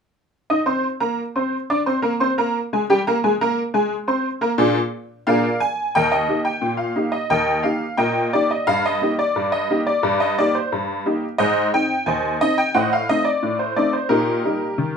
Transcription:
0.50 0.59 D#4 medium
0.50 0.59 D#5 medium
0.50 0.59 D#6 medium
0.66 0.85 C4 medium
0.66 0.85 C5 medium
0.66 0.85 C6 medium
1.00 1.20 A#3 medium
1.00 1.19 A#4 medium
1.00 1.19 A#5 medium
1.36 1.54 C4 medium
1.36 1.55 C5 medium
1.36 1.54 C6 medium
1.70 1.79 D4 medium
1.70 1.79 D5 medium
1.70 1.79 D6 medium
1.86 1.96 C4 medium
1.86 1.96 C5 medium
1.86 1.96 C6 medium
2.02 2.12 A#3 medium
2.02 2.12 A#4 medium
2.02 2.12 A#5 medium
2.20 2.30 C4 medium
2.20 2.30 C5 medium
2.20 2.30 C6 medium
2.38 2.57 A#3 medium
2.38 2.56 A#4 medium
2.38 2.57 A#5 medium
2.73 2.82 G#3 medium
2.73 2.82 G#4 medium
2.73 2.82 G#5 medium
2.90 2.99 G3 medium
2.90 2.98 G4 medium
2.90 2.99 G5 medium
3.07 3.16 A#3 medium
3.07 3.16 A#4 medium
3.07 3.16 A#5 medium
3.24 3.33 G#3 medium
3.24 3.33 G#4 medium
3.24 3.33 G#5 medium
3.41 3.59 A#3 medium
3.41 3.59 A#4 medium
3.41 3.59 A#5 medium
3.74 3.92 G#3 medium
3.74 3.93 G#4 medium
3.74 3.92 G#5 medium
4.08 4.26 C4 medium
4.08 4.26 C5 medium
4.08 4.26 C6 medium
4.41 4.50 A#3 medium
4.41 4.50 A#4 medium
4.41 4.51 A#5 medium
4.58 4.76 A#2 loud
4.58 4.77 A#3 medium
4.58 4.77 D4 medium
4.58 4.77 G#4 medium
5.27 5.46 A#2 medium
5.27 5.46 A#3 medium
5.27 5.45 D4 medium
5.27 5.46 G#4 medium
5.27 5.59 A#4 medium
5.27 5.59 D5 medium
5.27 5.59 F5 medium
5.60 5.93 G#5 loud
5.95 6.24 D#2 medium
5.95 6.11 A#4 medium
5.95 6.10 D#5 medium
5.95 6.12 G5 medium
6.12 6.39 D#5 medium
6.29 6.47 A#3 medium
6.29 6.48 D#4 soft
6.29 6.48 G4 soft
6.45 6.72 G5 medium
6.62 6.91 A#2 medium
6.77 7.11 F5 medium
6.96 7.15 A#3 medium
6.96 7.15 D#4 soft
6.96 7.15 G4 soft
7.12 7.29 D#5 medium
7.30 7.59 D#2 medium
7.30 7.63 A#4 medium
7.30 7.62 D#5 medium
7.30 7.63 G5 medium
7.63 7.83 A#3 soft
7.63 7.83 D#4 soft
7.63 7.84 G4 soft
7.63 7.96 F5 medium
7.97 8.27 A#2 medium
7.97 8.31 A#4 medium
7.97 8.30 D#5 medium
7.97 8.30 G5 medium
8.33 8.52 A#3 soft
8.33 8.53 D#4 soft
8.33 8.53 G4 soft
8.33 8.50 D5 medium
8.51 8.67 D#5 medium
8.67 8.96 G2 medium
8.67 8.84 F5 loud
8.86 9.12 D#5 medium
9.01 9.20 A#3 medium
9.01 9.21 D#4 soft
9.01 9.21 G4 medium
9.19 9.51 D5 medium
9.36 9.64 G2 medium
9.52 9.79 D#5 medium
9.70 9.89 A#3 medium
9.70 9.89 D#4 soft
9.70 9.89 G4 medium
9.87 10.19 D5 medium
10.03 10.32 G2 medium
10.20 10.37 D#5 medium
10.38 10.57 A#3 medium
10.38 10.57 D#4 soft
10.38 10.58 G4 medium
10.38 10.55 D5 medium
10.55 10.71 C5 medium
10.72 11.01 G2 medium
11.06 11.24 A#3 medium
11.06 11.25 D#4 medium
11.06 11.24 G4 medium
11.38 11.68 G#2 medium
11.38 11.71 G#4 medium
11.38 11.71 C5 medium
11.38 11.66 D#5 loud
11.74 11.93 C4 soft
11.74 11.93 D#4 medium
11.74 12.06 G5 medium
12.06 12.35 D#2 medium
12.06 12.39 C5 medium
12.06 12.39 D#5 medium
12.06 12.39 G#5 medium
12.41 12.60 C4 medium
12.41 12.60 D#4 medium
12.41 12.58 D#5 medium
12.58 12.75 G5 medium
12.75 13.03 A2 medium
12.75 12.91 C5 medium
12.75 12.91 D#5 medium
12.75 12.91 F#5 medium
12.93 13.09 F5 medium
13.09 13.28 A3 soft
13.09 13.28 C4 soft
13.09 13.28 D#4 soft
13.09 13.26 D#5 medium
13.25 13.57 D5 medium
13.43 13.72 A2 medium
13.59 13.76 C5 medium
13.76 13.95 A3 medium
13.76 13.96 C4 medium
13.76 13.96 D#4 medium
13.76 13.94 D5 medium
13.93 14.10 C5 medium
14.09 14.39 A#2 medium
14.09 14.44 D#4 medium
14.09 14.92 G4 medium
14.09 14.91 A#4 medium
14.45 14.64 G3 soft
14.45 14.63 A#3 soft
14.45 14.64 D#4 soft
14.78 14.97 D#3 medium

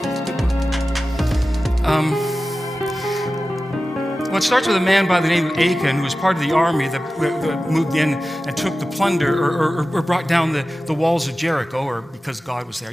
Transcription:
0.00 1.16 C#3 medium
0.00 1.17 F3 medium
0.00 1.85 G#3 medium
0.00 0.25 C#4 medium
0.00 1.85 C#5 medium
0.00 1.87 F5 medium
0.00 1.84 A#5 medium
0.00 closed hi-hat medium
0.05 1.17 G#3 medium
0.05 1.18 A#3 medium
0.05 1.19 F4 medium
0.16 closed hi-hat soft
0.27 0.48 C4 medium
0.27 closed hi-hat medium
0.39 1.16 A#1 loud
0.39 kick loud
0.39 closed hi-hat medium
0.50 1.15 C#4 medium
0.50 closed hi-hat medium
0.62 closed hi-hat medium
0.73 clap medium
0.73 closed hi-hat medium
0.81 closed hi-hat medium
0.88 closed hi-hat medium
0.96 clap loud
0.96 closed hi-hat medium
1.18 1.31 A#2 loud
1.18 1.88 C#3 soft
1.18 1.85 F3 soft
1.18 1.88 G#3 soft
1.18 1.89 A#3 soft
1.18 1.63 D#4 medium
1.18 1.87 F4 medium
1.18 kick medium
1.18 closed hi-hat medium
1.27 closed hi-hat medium
1.31 1.42 A#1 loud
1.31 kick medium
1.31 closed hi-hat medium
1.42 1.64 A#1 loud
1.42 closed hi-hat medium
1.54 closed hi-hat medium
1.65 1.87 A#1 loud
1.65 1.87 F4 medium
1.65 kick medium
1.65 closed hi-hat medium
1.78 closed hi-hat medium
1.85 3.22 C3 medium
1.85 3.23 F3 medium
1.85 3.71 F4 medium
1.85 3.24 F4 medium
1.85 2.10 G4 loud
1.85 3.71 C5 medium
1.85 3.71 G5 medium
1.85 3.71 C6 medium
2.11 2.77 G#4 medium
2.81 3.02 G4 medium
3.04 3.47 G#4 medium
3.25 3.72 C3 soft
3.25 3.73 F3 soft
3.25 3.70 G3 soft
3.25 3.73 F4 medium
3.25 3.73 G4 medium
3.50 3.71 G4 medium
3.70 5.53 C#3 medium
3.70 5.53 G3 medium
3.70 5.54 A#3 medium
3.70 3.95 D#4 loud
3.70 5.55 D#4 medium
3.70 5.56 A#4 medium
3.70 5.56 D#5 medium
3.70 5.56 G5 medium
3.70 7.39 C#6 medium
3.76 5.55 G4 medium
3.96 4.18 C#4 medium
4.19 4.63 D#4 medium
4.65 4.87 F4 medium
4.88 5.10 G4 medium
5.12 5.33 F4 medium
5.35 5.56 D#4 medium
5.55 7.37 C#3 medium
5.55 7.38 F3 medium
5.55 7.38 G#3 medium
5.55 7.39 A#3 medium
5.55 5.79 F4 loud
5.55 9.23 A#4 medium
5.55 9.23 F5 medium
5.55 7.40 A#5 medium
5.60 7.40 F4 medium
5.81 6.46 G4 medium
6.50 6.72 F4 medium
6.73 7.16 G4 medium
7.19 7.41 F4 medium
7.41 8.54 C#3 medium
7.41 8.55 F3 medium
7.41 8.56 G#3 medium
7.41 8.56 A#3 medium
7.41 7.64 C#4 medium
7.41 9.25 G#5 medium
7.41 9.25 C#6 medium
7.46 8.57 F4 medium
7.65 7.87 C4 medium
7.88 8.54 C#4 medium
8.56 9.26 C#3 medium
8.56 9.24 F3 soft
8.56 9.27 G#3 soft
8.56 9.27 A#3 soft
8.56 9.01 D#4 medium
8.56 9.27 F4 medium
9.04 9.25 F4 medium
9.22 12.91 C3 medium
9.22 12.91 F3 medium
9.27 12.91 F3 medium
9.27 12.91 G#3 medium
9.27 12.91 F4 medium
9.27 10.61 F4 medium
9.27 12.91 G#4 medium
9.27 12.91 C5 medium
9.32 12.91 F4 medium

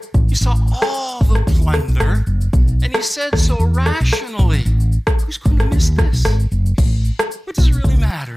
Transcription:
0.02 shaker medium
0.14 0.34 A1 loud
0.14 kick medium
0.14 shaker soft
0.29 shaker medium
0.41 0.72 A1 loud
0.41 shaker medium
0.55 shaker medium
0.68 shaker medium
0.82 cross-stick loud
0.82 shaker soft
0.94 shaker medium
1.09 shaker medium
1.21 1.41 G#1 loud
1.21 kick medium
1.35 cross-stick medium
1.35 shaker medium
1.47 1.78 D#2 loud
1.47 kick medium
1.47 shaker medium
1.62 shaker medium
1.74 cross-stick medium
1.74 shaker medium
1.88 1.97 B1 medium
1.88 shaker medium
2.00 2.20 G#1 medium
2.00 cross-stick loud
2.00 shaker medium
2.15 shaker medium
2.27 2.47 F#1 loud
2.27 shaker soft
2.41 shaker medium
2.53 2.84 B1 loud
2.53 kick loud
2.53 shaker medium
2.68 shaker medium
2.80 shaker medium
2.94 cross-stick loud
2.94 shaker soft
3.07 shaker medium
3.21 shaker medium
3.33 3.53 D#2 medium
3.33 kick loud
3.33 cross-stick medium
3.48 shaker medium
3.59 3.90 E2 loud
3.59 shaker medium
3.74 shaker medium
3.86 cross-stick medium
3.86 shaker medium
4.01 4.10 B1 medium
4.01 shaker medium
4.13 cross-stick loud
4.13 shaker medium
4.27 shaker medium
4.39 4.59 A1 loud
4.39 kick medium
4.39 shaker soft
4.54 shaker medium
4.66 4.97 A1 loud
4.66 shaker medium
4.80 shaker medium
4.92 shaker medium
5.07 kick medium
5.07 cross-stick loud
5.07 shaker soft
5.19 shaker medium
5.33 shaker medium
5.45 5.66 G#1 loud
5.45 kick loud
5.45 shaker medium
5.60 cross-stick medium
5.60 shaker medium
5.72 6.03 D#2 loud
5.72 kick medium
5.72 shaker medium
5.86 shaker medium
5.98 kick medium
5.98 cross-stick medium
5.98 shaker medium
6.13 6.22 B1 medium
6.13 shaker medium
6.25 6.45 G#1 loud
6.25 cross-stick loud
6.25 shaker medium
6.40 shaker medium
6.52 6.72 F#1 loud
6.52 shaker soft
6.66 shaker medium
6.78 7.09 A1 loud
6.78 kick loud
6.78 crash medium
6.78 shaker medium
7.05 shaker medium
7.19 cross-stick loud
7.19 shaker medium
7.31 shaker medium
7.58 7.78 B1 loud
7.58 kick medium
7.58 shaker medium
7.73 shaker medium
7.84 8.11 C#2 loud
7.84 kick medium
7.84 shaker medium

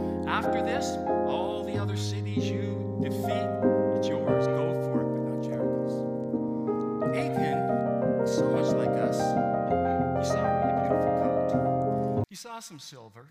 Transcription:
0.00 1.68 F2 soft
0.00 0.43 G#3 soft
0.00 0.44 D#4 soft
0.00 0.44 F4 soft
0.00 0.43 C5 medium
0.00 0.43 D#5 medium
0.00 0.42 G#5 medium
0.43 1.07 G#3 soft
0.43 1.07 D#4 soft
0.43 1.08 F4 soft
0.43 1.07 C5 soft
0.43 1.07 D#5 soft
0.43 0.77 G5 medium
0.75 1.08 F5 medium
1.06 1.70 G#3 soft
1.06 1.70 D#4 soft
1.06 1.70 F4 soft
1.06 1.68 C5 soft
1.06 1.68 D#5 soft
1.06 1.52 G#5 medium
1.74 4.24 G#2 medium
2.36 2.98 G3 soft
2.36 2.98 G#3 soft
2.36 2.98 C4 soft
2.99 3.61 G3 soft
2.99 3.62 G#3 soft
2.99 3.62 C4 soft
3.24 3.31 F5 medium
3.31 3.60 D#5 medium
3.62 4.26 G3 soft
3.62 4.26 G#3 soft
3.62 4.26 C4 soft
3.62 4.24 D#4 soft
3.62 4.24 G4 soft
3.62 4.29 C5 medium
4.27 6.99 C3 medium
4.27 5.58 G4 medium
4.27 5.59 A#4 medium
4.27 5.50 D5 medium
4.94 5.60 A#3 soft
4.94 5.60 C4 soft
4.94 5.60 D#4 soft
5.52 5.61 D5 soft
5.60 6.30 A#3 soft
5.60 6.30 C4 soft
5.60 6.32 D#4 soft
5.60 6.98 G4 soft
5.60 6.63 C5 medium
6.33 7.01 A#3 soft
6.33 7.00 C4 soft
6.33 7.01 D#4 soft
6.67 7.03 G#4 medium
7.02 8.32 G4 soft
7.02 8.17 A#4 soft
7.02 7.19 D#5 medium
7.06 8.38 C3 soft
7.18 7.34 F5 medium
7.36 8.04 G3 soft
7.36 7.52 G5 medium
7.52 7.68 F5 medium
7.69 8.97 A#3 soft
7.69 7.87 D#5 medium
7.86 8.02 D5 medium
8.02 8.69 G3 soft
8.02 8.19 C5 medium
8.19 8.34 A#4 medium
8.38 9.63 C3 soft
8.38 9.62 D#4 soft
8.38 9.62 G4 soft
8.38 8.53 C5 medium
8.54 8.68 D5 medium
8.68 9.34 G3 soft
8.68 8.85 D#5 medium
8.86 9.00 F5 medium
9.02 9.65 A#3 soft
9.02 9.17 D#5 medium
9.20 9.35 G5 medium
9.36 9.66 G3 soft
9.36 9.50 F5 medium
9.54 9.67 D#5 medium
9.68 12.13 F2 soft
9.68 10.89 G#4 medium
9.68 10.89 C5 medium
9.68 9.85 F5 medium
9.85 10.00 G5 medium
9.99 11.20 C3 soft
9.99 10.14 F5 medium
10.16 10.31 D5 medium
10.30 11.51 G#3 soft
10.30 10.44 D#5 medium
10.44 10.61 G5 medium
10.62 11.23 C4 soft
10.62 10.77 F5 medium
10.77 10.91 D5 medium
10.90 12.13 D#4 soft
10.90 12.11 G#4 soft
10.90 12.11 C5 medium
10.90 11.05 D#5 medium
11.07 11.21 F5 medium
11.22 12.14 C4 soft
11.22 11.38 D5 medium
11.36 11.54 D#5 medium
11.52 12.13 C3 soft
11.52 11.59 F5 medium
11.58 11.66 D#5 medium
11.65 11.97 F5 medium
11.85 12.15 G#3 medium
12.17 12.24 G#2 medium

